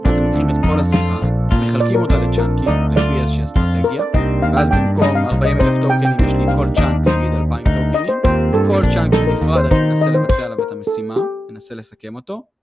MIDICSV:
0, 0, Header, 1, 6, 480
1, 0, Start_track
1, 0, Tempo, 585366
1, 42, Time_signature, 7, 3, 24, 8
1, 9902, End_track
2, 0, Start_track
2, 0, Title_t, "Steel pan"
2, 0, Program_c, 0, 114
2, 1479, Note_on_c, 0, 74, 85
2, 1595, Note_on_c, 0, 70, 79
2, 1603, Note_off_c, 0, 74, 0
2, 1940, Note_off_c, 0, 70, 0
2, 1949, Note_on_c, 0, 70, 73
2, 2177, Note_off_c, 0, 70, 0
2, 2185, Note_on_c, 0, 74, 71
2, 2415, Note_off_c, 0, 74, 0
2, 2429, Note_on_c, 0, 74, 80
2, 3150, Note_on_c, 0, 70, 77
2, 3175, Note_off_c, 0, 74, 0
2, 3206, Note_off_c, 0, 70, 0
2, 3275, Note_on_c, 0, 74, 79
2, 3329, Note_off_c, 0, 74, 0
2, 3398, Note_on_c, 0, 75, 84
2, 3506, Note_off_c, 0, 75, 0
2, 3628, Note_on_c, 0, 77, 81
2, 3744, Note_off_c, 0, 77, 0
2, 3744, Note_on_c, 0, 79, 80
2, 3802, Note_off_c, 0, 79, 0
2, 3860, Note_on_c, 0, 79, 81
2, 4112, Note_on_c, 0, 75, 86
2, 4117, Note_off_c, 0, 79, 0
2, 4225, Note_on_c, 0, 77, 84
2, 4227, Note_off_c, 0, 75, 0
2, 4468, Note_on_c, 0, 75, 80
2, 4479, Note_off_c, 0, 77, 0
2, 4586, Note_on_c, 0, 72, 81
2, 4597, Note_off_c, 0, 75, 0
2, 4835, Note_on_c, 0, 79, 87
2, 4840, Note_off_c, 0, 72, 0
2, 4951, Note_off_c, 0, 79, 0
2, 4960, Note_on_c, 0, 79, 85
2, 5312, Note_on_c, 0, 77, 74
2, 5330, Note_off_c, 0, 79, 0
2, 5549, Note_on_c, 0, 75, 72
2, 5563, Note_off_c, 0, 77, 0
2, 5792, Note_on_c, 0, 72, 84
2, 5801, Note_off_c, 0, 75, 0
2, 6514, Note_on_c, 0, 75, 88
2, 6538, Note_off_c, 0, 72, 0
2, 6631, Note_on_c, 0, 72, 72
2, 6641, Note_off_c, 0, 75, 0
2, 6747, Note_off_c, 0, 72, 0
2, 6757, Note_on_c, 0, 72, 86
2, 7002, Note_on_c, 0, 69, 83
2, 7006, Note_off_c, 0, 72, 0
2, 7471, Note_off_c, 0, 69, 0
2, 7481, Note_on_c, 0, 69, 74
2, 7602, Note_on_c, 0, 70, 72
2, 7604, Note_off_c, 0, 69, 0
2, 7835, Note_on_c, 0, 72, 73
2, 7848, Note_off_c, 0, 70, 0
2, 7949, Note_off_c, 0, 72, 0
2, 7965, Note_on_c, 0, 72, 76
2, 8210, Note_off_c, 0, 72, 0
2, 8211, Note_on_c, 0, 75, 81
2, 8319, Note_on_c, 0, 72, 73
2, 8330, Note_off_c, 0, 75, 0
2, 8427, Note_off_c, 0, 72, 0
2, 8437, Note_on_c, 0, 72, 80
2, 8679, Note_on_c, 0, 70, 70
2, 8687, Note_off_c, 0, 72, 0
2, 8788, Note_off_c, 0, 70, 0
2, 8913, Note_on_c, 0, 69, 62
2, 9023, Note_off_c, 0, 69, 0
2, 9153, Note_on_c, 0, 67, 60
2, 9845, Note_off_c, 0, 67, 0
2, 9902, End_track
3, 0, Start_track
3, 0, Title_t, "Clean electric guitar"
3, 0, Program_c, 1, 27
3, 39, Note_on_c, 1, 62, 74
3, 330, Note_off_c, 1, 62, 0
3, 516, Note_on_c, 1, 63, 68
3, 663, Note_off_c, 1, 63, 0
3, 758, Note_on_c, 1, 65, 74
3, 1049, Note_off_c, 1, 65, 0
3, 1236, Note_on_c, 1, 65, 69
3, 1528, Note_off_c, 1, 65, 0
3, 1721, Note_on_c, 1, 62, 66
3, 2011, Note_off_c, 1, 62, 0
3, 2193, Note_on_c, 1, 63, 67
3, 2340, Note_off_c, 1, 63, 0
3, 2435, Note_on_c, 1, 65, 79
3, 2726, Note_off_c, 1, 65, 0
3, 2919, Note_on_c, 1, 65, 67
3, 3209, Note_off_c, 1, 65, 0
3, 3395, Note_on_c, 1, 60, 72
3, 3687, Note_off_c, 1, 60, 0
3, 3873, Note_on_c, 1, 62, 68
3, 4020, Note_off_c, 1, 62, 0
3, 4115, Note_on_c, 1, 63, 73
3, 4406, Note_off_c, 1, 63, 0
3, 4591, Note_on_c, 1, 63, 78
3, 4883, Note_off_c, 1, 63, 0
3, 5074, Note_on_c, 1, 60, 74
3, 5366, Note_off_c, 1, 60, 0
3, 5554, Note_on_c, 1, 62, 71
3, 5701, Note_off_c, 1, 62, 0
3, 5796, Note_on_c, 1, 63, 78
3, 6087, Note_off_c, 1, 63, 0
3, 6278, Note_on_c, 1, 63, 77
3, 6569, Note_off_c, 1, 63, 0
3, 6764, Note_on_c, 1, 60, 74
3, 7053, Note_off_c, 1, 60, 0
3, 7242, Note_on_c, 1, 62, 71
3, 7387, Note_off_c, 1, 62, 0
3, 7481, Note_on_c, 1, 63, 78
3, 7771, Note_off_c, 1, 63, 0
3, 7960, Note_on_c, 1, 63, 80
3, 8251, Note_off_c, 1, 63, 0
3, 9902, End_track
4, 0, Start_track
4, 0, Title_t, "Grand piano"
4, 0, Program_c, 2, 0
4, 34, Note_on_c, 2, 60, 59
4, 44, Note_on_c, 2, 62, 62
4, 52, Note_on_c, 2, 65, 56
4, 60, Note_on_c, 2, 69, 69
4, 1683, Note_off_c, 2, 60, 0
4, 1688, Note_off_c, 2, 62, 0
4, 1692, Note_off_c, 2, 65, 0
4, 1696, Note_off_c, 2, 69, 0
4, 1701, Note_on_c, 2, 60, 54
4, 1712, Note_on_c, 2, 62, 50
4, 1721, Note_on_c, 2, 65, 50
4, 1734, Note_on_c, 2, 69, 59
4, 3356, Note_off_c, 2, 60, 0
4, 3362, Note_off_c, 2, 62, 0
4, 3366, Note_off_c, 2, 65, 0
4, 3373, Note_off_c, 2, 69, 0
4, 3387, Note_on_c, 2, 58, 55
4, 3396, Note_on_c, 2, 62, 47
4, 3404, Note_on_c, 2, 63, 50
4, 3416, Note_on_c, 2, 67, 58
4, 5040, Note_off_c, 2, 58, 0
4, 5045, Note_off_c, 2, 62, 0
4, 5049, Note_off_c, 2, 63, 0
4, 5055, Note_off_c, 2, 67, 0
4, 5067, Note_on_c, 2, 58, 49
4, 5078, Note_on_c, 2, 62, 47
4, 5084, Note_on_c, 2, 63, 46
4, 5095, Note_on_c, 2, 67, 62
4, 6721, Note_off_c, 2, 58, 0
4, 6727, Note_off_c, 2, 62, 0
4, 6730, Note_off_c, 2, 63, 0
4, 6735, Note_off_c, 2, 67, 0
4, 6748, Note_on_c, 2, 58, 56
4, 6760, Note_on_c, 2, 60, 55
4, 6766, Note_on_c, 2, 65, 50
4, 6779, Note_on_c, 2, 67, 65
4, 8403, Note_off_c, 2, 58, 0
4, 8408, Note_off_c, 2, 60, 0
4, 8411, Note_off_c, 2, 65, 0
4, 8418, Note_off_c, 2, 67, 0
4, 9902, End_track
5, 0, Start_track
5, 0, Title_t, "Picked electric bass"
5, 0, Program_c, 3, 34
5, 45, Note_on_c, 3, 34, 86
5, 248, Note_off_c, 3, 34, 0
5, 283, Note_on_c, 3, 38, 70
5, 487, Note_off_c, 3, 38, 0
5, 525, Note_on_c, 3, 41, 77
5, 933, Note_off_c, 3, 41, 0
5, 1003, Note_on_c, 3, 34, 91
5, 1207, Note_off_c, 3, 34, 0
5, 1245, Note_on_c, 3, 46, 78
5, 1652, Note_off_c, 3, 46, 0
5, 1721, Note_on_c, 3, 34, 77
5, 2130, Note_off_c, 3, 34, 0
5, 2199, Note_on_c, 3, 38, 84
5, 2814, Note_off_c, 3, 38, 0
5, 2918, Note_on_c, 3, 41, 81
5, 3123, Note_off_c, 3, 41, 0
5, 3396, Note_on_c, 3, 36, 89
5, 3602, Note_off_c, 3, 36, 0
5, 3635, Note_on_c, 3, 39, 73
5, 3842, Note_off_c, 3, 39, 0
5, 3877, Note_on_c, 3, 43, 75
5, 4288, Note_off_c, 3, 43, 0
5, 4358, Note_on_c, 3, 36, 83
5, 4563, Note_off_c, 3, 36, 0
5, 4598, Note_on_c, 3, 48, 77
5, 5008, Note_off_c, 3, 48, 0
5, 5078, Note_on_c, 3, 36, 82
5, 5488, Note_off_c, 3, 36, 0
5, 5561, Note_on_c, 3, 39, 86
5, 6175, Note_off_c, 3, 39, 0
5, 6281, Note_on_c, 3, 38, 86
5, 6485, Note_off_c, 3, 38, 0
5, 6764, Note_on_c, 3, 39, 91
5, 6967, Note_off_c, 3, 39, 0
5, 6995, Note_on_c, 3, 43, 76
5, 7202, Note_off_c, 3, 43, 0
5, 7243, Note_on_c, 3, 34, 78
5, 7652, Note_off_c, 3, 34, 0
5, 7720, Note_on_c, 3, 39, 82
5, 7925, Note_off_c, 3, 39, 0
5, 7963, Note_on_c, 3, 51, 81
5, 8373, Note_off_c, 3, 51, 0
5, 9902, End_track
6, 0, Start_track
6, 0, Title_t, "Drums"
6, 46, Note_on_c, 9, 36, 85
6, 49, Note_on_c, 9, 42, 64
6, 128, Note_off_c, 9, 36, 0
6, 131, Note_off_c, 9, 42, 0
6, 290, Note_on_c, 9, 42, 52
6, 372, Note_off_c, 9, 42, 0
6, 525, Note_on_c, 9, 36, 59
6, 530, Note_on_c, 9, 38, 25
6, 530, Note_on_c, 9, 42, 46
6, 607, Note_off_c, 9, 36, 0
6, 612, Note_off_c, 9, 38, 0
6, 612, Note_off_c, 9, 42, 0
6, 770, Note_on_c, 9, 38, 89
6, 770, Note_on_c, 9, 42, 63
6, 852, Note_off_c, 9, 38, 0
6, 852, Note_off_c, 9, 42, 0
6, 1009, Note_on_c, 9, 42, 51
6, 1091, Note_off_c, 9, 42, 0
6, 1245, Note_on_c, 9, 36, 80
6, 1249, Note_on_c, 9, 38, 29
6, 1249, Note_on_c, 9, 42, 71
6, 1327, Note_off_c, 9, 36, 0
6, 1331, Note_off_c, 9, 38, 0
6, 1331, Note_off_c, 9, 42, 0
6, 1486, Note_on_c, 9, 42, 53
6, 1568, Note_off_c, 9, 42, 0
6, 1722, Note_on_c, 9, 36, 83
6, 1724, Note_on_c, 9, 42, 67
6, 1804, Note_off_c, 9, 36, 0
6, 1806, Note_off_c, 9, 42, 0
6, 1964, Note_on_c, 9, 42, 58
6, 2046, Note_off_c, 9, 42, 0
6, 2200, Note_on_c, 9, 38, 25
6, 2200, Note_on_c, 9, 42, 56
6, 2282, Note_off_c, 9, 38, 0
6, 2282, Note_off_c, 9, 42, 0
6, 2436, Note_on_c, 9, 38, 79
6, 2436, Note_on_c, 9, 42, 69
6, 2518, Note_off_c, 9, 38, 0
6, 2518, Note_off_c, 9, 42, 0
6, 2676, Note_on_c, 9, 42, 48
6, 2758, Note_off_c, 9, 42, 0
6, 2915, Note_on_c, 9, 42, 66
6, 2917, Note_on_c, 9, 36, 80
6, 2997, Note_off_c, 9, 42, 0
6, 2999, Note_off_c, 9, 36, 0
6, 3156, Note_on_c, 9, 42, 53
6, 3238, Note_off_c, 9, 42, 0
6, 3397, Note_on_c, 9, 42, 63
6, 3398, Note_on_c, 9, 36, 85
6, 3479, Note_off_c, 9, 42, 0
6, 3480, Note_off_c, 9, 36, 0
6, 3639, Note_on_c, 9, 42, 57
6, 3721, Note_off_c, 9, 42, 0
6, 3878, Note_on_c, 9, 36, 60
6, 3879, Note_on_c, 9, 42, 48
6, 3960, Note_off_c, 9, 36, 0
6, 3961, Note_off_c, 9, 42, 0
6, 4115, Note_on_c, 9, 38, 91
6, 4115, Note_on_c, 9, 42, 63
6, 4197, Note_off_c, 9, 38, 0
6, 4197, Note_off_c, 9, 42, 0
6, 4356, Note_on_c, 9, 38, 26
6, 4356, Note_on_c, 9, 42, 43
6, 4438, Note_off_c, 9, 38, 0
6, 4438, Note_off_c, 9, 42, 0
6, 4597, Note_on_c, 9, 38, 28
6, 4597, Note_on_c, 9, 42, 64
6, 4598, Note_on_c, 9, 36, 78
6, 4679, Note_off_c, 9, 38, 0
6, 4679, Note_off_c, 9, 42, 0
6, 4680, Note_off_c, 9, 36, 0
6, 4836, Note_on_c, 9, 42, 52
6, 4918, Note_off_c, 9, 42, 0
6, 5076, Note_on_c, 9, 42, 70
6, 5078, Note_on_c, 9, 36, 87
6, 5158, Note_off_c, 9, 42, 0
6, 5160, Note_off_c, 9, 36, 0
6, 5320, Note_on_c, 9, 38, 28
6, 5320, Note_on_c, 9, 42, 55
6, 5402, Note_off_c, 9, 38, 0
6, 5402, Note_off_c, 9, 42, 0
6, 5559, Note_on_c, 9, 42, 47
6, 5560, Note_on_c, 9, 36, 59
6, 5641, Note_off_c, 9, 42, 0
6, 5642, Note_off_c, 9, 36, 0
6, 5801, Note_on_c, 9, 38, 91
6, 5801, Note_on_c, 9, 42, 63
6, 5883, Note_off_c, 9, 38, 0
6, 5883, Note_off_c, 9, 42, 0
6, 6039, Note_on_c, 9, 42, 54
6, 6121, Note_off_c, 9, 42, 0
6, 6276, Note_on_c, 9, 42, 69
6, 6280, Note_on_c, 9, 36, 90
6, 6358, Note_off_c, 9, 42, 0
6, 6362, Note_off_c, 9, 36, 0
6, 6521, Note_on_c, 9, 42, 57
6, 6603, Note_off_c, 9, 42, 0
6, 6762, Note_on_c, 9, 36, 94
6, 6762, Note_on_c, 9, 42, 69
6, 6844, Note_off_c, 9, 36, 0
6, 6844, Note_off_c, 9, 42, 0
6, 7006, Note_on_c, 9, 42, 56
6, 7088, Note_off_c, 9, 42, 0
6, 7244, Note_on_c, 9, 36, 64
6, 7245, Note_on_c, 9, 42, 55
6, 7326, Note_off_c, 9, 36, 0
6, 7327, Note_off_c, 9, 42, 0
6, 7485, Note_on_c, 9, 38, 87
6, 7485, Note_on_c, 9, 42, 66
6, 7567, Note_off_c, 9, 38, 0
6, 7567, Note_off_c, 9, 42, 0
6, 7724, Note_on_c, 9, 42, 50
6, 7806, Note_off_c, 9, 42, 0
6, 7961, Note_on_c, 9, 42, 65
6, 7963, Note_on_c, 9, 36, 82
6, 8043, Note_off_c, 9, 42, 0
6, 8045, Note_off_c, 9, 36, 0
6, 8205, Note_on_c, 9, 42, 50
6, 8287, Note_off_c, 9, 42, 0
6, 8438, Note_on_c, 9, 49, 68
6, 8443, Note_on_c, 9, 36, 85
6, 8520, Note_off_c, 9, 49, 0
6, 8525, Note_off_c, 9, 36, 0
6, 9902, End_track
0, 0, End_of_file